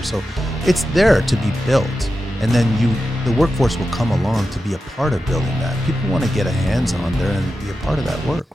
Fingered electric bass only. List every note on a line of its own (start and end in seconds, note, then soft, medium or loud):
0.00 0.33 C1 medium
0.37 1.02 D#1 medium
1.07 1.96 C1 medium
2.01 2.44 G1 loud
2.47 3.59 C1 loud
3.64 4.07 F1 medium
4.11 4.54 C1 medium
5.04 5.25 C1 medium
5.27 6.63 C1 medium
6.67 7.10 F1 loud
7.14 7.35 C1 loud
7.36 7.79 C1 medium
7.83 8.40 D#1 medium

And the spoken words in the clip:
So it's there to be built, and then you the workforce will come along to be a part of building that. People want to get a hands on there and be a part of that work,